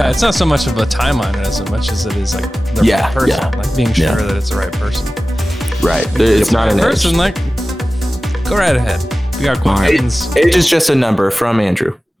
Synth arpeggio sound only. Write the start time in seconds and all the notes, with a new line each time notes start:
0.02 B3
0.13 G4
0.35 D4
0.57 B3
0.68 C4
0.79 B3
1.01 B3
1.23 D4
1.45 B3
1.56 D4
1.66 B3
1.78 B3
1.88 G4
2.10 D4
2.32 B3
2.43 C4
2.54 B3
2.76 B3
2.98 D4
3.20 B3
3.31 D4
3.42 B3
3.53 B3
3.64 G4
3.86 D4
4.07 B3
4.19 C4
4.29 B3
4.51 B3
4.73 D4
4.95 B3
5.06 D4
5.17 B3
5.28 B3
5.39 G4
5.61 D4
5.83 B3
5.94 C4
6.04 B3
6.26 B3
6.48 D4
6.70 B3
6.81 D4
6.92 B3
7.03 B3
7.14 G4
7.36 D4
7.58 B3
7.69 C4
7.80 B3
8.02 B3
8.23 D4
8.45 B3
8.56 D4
8.67 B3
8.78 B3
8.89 G4
9.11 D4
9.33 B3
9.44 C4
9.55 B3
9.77 B3
9.99 D4
10.20 B3
10.32 D4
10.42 B3
10.54 B3